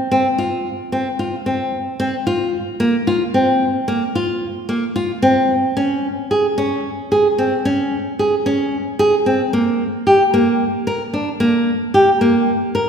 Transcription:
0.12 C4
0.38 F4
0.92 C4
1.19 F4
1.46 C4
2.00 C4
2.27 F4
2.80 A#3
3.07 F4
3.34 C4
3.88 A#3
4.15 F4
4.69 A#3
4.96 F4
5.22 C4
5.77 C#4
6.31 G#4
6.58 C#4
7.12 G#4
7.38 C4
7.65 C#4
8.19 G#4
8.46 C#4
8.99 G#4
9.26 C4
9.53 A#3
10.07 G4
10.34 A#3
10.87 A#4
11.13 D4
11.40 A#3
11.94 G4
12.21 A#3
12.75 A#4

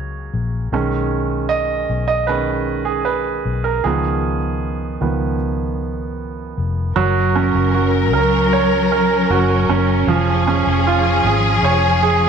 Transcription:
Already playing: C#2 C#5
0.34 A#1
0.72 B1 D#3 G#3 C#4
1.49 D#5
1.90 B1
2.08 D#5
2.27 D#3 G#3 C#4 B4
2.85 G#4
3.05 B4
3.45 B1
3.64 A#4
3.84 C#2 D#3 F3 B3 G#4
5.01 C#2 D#3 F3 B3
6.58 F1
6.95 F#1 F#3 C#4 A#4
7.36 C#4
7.55 F#1
7.75 F#4
8.13 C#2 A#4
8.53 C#5
8.92 A#4
9.30 F#1 F#4
9.69 F#1 C#4
10.07 F1 F3 G#4
10.47 C#4
10.67 F1
10.87 F4
11.25 G#1 G#4
11.63 F1 C#5
12.03 G#4

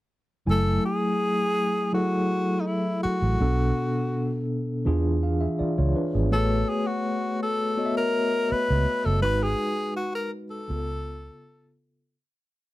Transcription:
0.46 F#1 F#3 A3 E4 G#5
0.50 A4
0.85 G#4
1.93 F#3 E4 F#4 G#4 A4
2.60 D#4
2.67 E4
3.03 F#4, muted fingered electric bass stroke
3.22 A1
3.40 B1 B2 B3 D4 A4
4.85 E2 E3 D4 F4 G#4
5.23 G#4 F5
5.41 G#4 E5
5.59 F4 D5, muted fingered electric bass stroke
5.78 C#2 F4 C#5
5.96 D4 B4
6.15 G#1 B3 G#4
6.31 A1 A3 F#4 A4 B4 C#5
6.69 G#4
6.87 F#4
7.43 A4
7.77 B3 F#4 C#5 D#5
7.86 E5
7.97 A#4
8.51 B4, muted fingered electric bass stroke
8.70 C#2
9.05 F#1 A4
9.21 G#1 G#3 D#4 F#4 B4
9.43 G#4
9.96 F#4
10.15 A#4
10.51 A4
10.68 C#2 C#3 B3 F4 G#4
10.76 A4

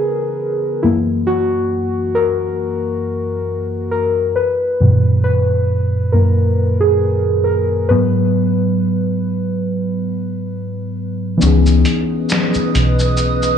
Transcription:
Already playing: C#3 E3 B3 G#4 A#4 B4
0.83 F#2 E3 A#3 E4
1.27 F#4
2.15 A#4
3.91 A#4
4.36 B4
4.80 F#2 A#2 D#3
5.24 B4
6.12 F#2 D#3 A#3 A#4
6.81 G#4
7.44 A#4
7.89 G#2 F#3 B3 B4
11.37 E3 B3 B4 D#5 D#6
11.41 C#2 C#4 D#4, shaker
11.46 G#4
11.66 shaker
11.85 closed hi-hat, shaker
12.29 finger snap, snare, shaker
12.54 muted fingered electric bass stroke, shaker
12.75 B1, closed hi-hat, shaker
12.99 shaker
13.17 shaker
13.43 shaker

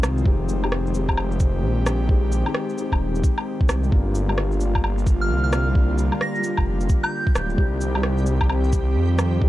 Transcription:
Already playing: D#3 G#3 C4 D#4 F4 G4
0.02 C2, cross-stick, cabasa, low woodblock, shaker
0.18 shaker
0.23 F1 G#3 C4 D#4 G4, kick
0.49 cabasa, shaker
0.61 G#3 C4 D#4 G4, low woodblock
0.72 cross-stick
0.87 shaker
0.91 G#3 C4, cabasa, shaker
0.96 D#4 G4
1.09 kick, low woodblock
1.17 low woodblock
1.31 shaker
1.40 kick, cabasa, shaker
1.62 A#1
1.86 cross-stick, cabasa, low woodblock, shaker
2.07 G#3 C4 D#4 G4, kick
2.32 cabasa, shaker
2.44 G#3 C4 D#4 G4, low woodblock
2.54 cross-stick
2.69 shaker
2.73 G#3 C4
2.78 D#4 G4, cabasa, shaker
2.92 D#1, kick, low woodblock
3.15 cabasa, shaker
3.24 kick, cabasa, shaker
3.38 low woodblock
3.61 kick
3.69 C2, cross-stick, cabasa, low woodblock, shaker
3.84 shaker
3.91 G1 D3 G3 A#3 D4 F4 G4, kick
4.15 cabasa, shaker
4.28 G3 A#3 D4, low woodblock
4.32 F4
4.38 cross-stick
4.52 shaker
4.57 G3 A#3, cabasa, shaker
4.63 D4 F4
4.75 kick, low woodblock
4.84 low woodblock
4.98 shaker
5.07 kick, cabasa, shaker
5.21 F6
5.29 C2
5.44 F6
5.53 cross-stick, cabasa, low woodblock, shaker
5.73 G3 A#3 D4, kick
5.77 F4
5.98 cabasa, shaker
6.10 G3 A#3 D4 F4, low woodblock
6.21 A#6, cross-stick
6.35 shaker
6.39 G3 A#3
6.44 D4 F4, cabasa, shaker
6.57 F1, kick, low woodblock
6.81 cabasa, shaker
6.89 kick, cabasa, shaker
7.03 G6, low woodblock
7.27 kick
7.35 D1, cross-stick, cabasa, low woodblock, shaker
7.50 shaker
7.56 C2 D#3 G3 C4 D#4 G4, kick
7.81 cabasa, shaker
7.94 G3 C4 D#4, low woodblock
7.98 G4
8.03 cross-stick
8.18 shaker
8.23 G3 C4, cabasa, shaker
8.28 D#4 G4
8.41 kick, low woodblock
8.50 low woodblock
8.64 shaker
8.73 kick, cabasa, shaker
8.96 F2
9.19 cross-stick, cabasa, low woodblock, shaker
9.40 G3 C4 D#4 G4, kick

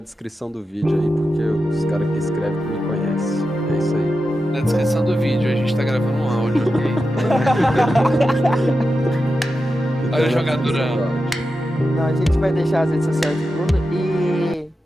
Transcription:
0.82 D#3 G3 D4 F4 A#4
0.86 G4
2.74 C5
3.69 D#3 D4 F4 G4
4.63 A#2 D3 G#3 C4 D4 A#4
4.67 A#4
4.74 C5
7.97 C3 D#3 A#3 D#4 G4
8.01 C5
9.42 finger snap
9.88 F4
11.32 finger snap
11.79 C3 A#3 D#4 G4
12.25 D#3 G3 D4 F4, kick
12.29 G4
13.23 finger snap
13.69 kick
14.16 C5

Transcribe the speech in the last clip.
descrição do vídeo aí, porque os caras que escrevem me conhecem. É isso aí. Na descrição do vídeo, a gente tá gravando um áudio, ok? Então Olha o é jogador. Não, a gente vai deixar as redes sociais do Bruno e.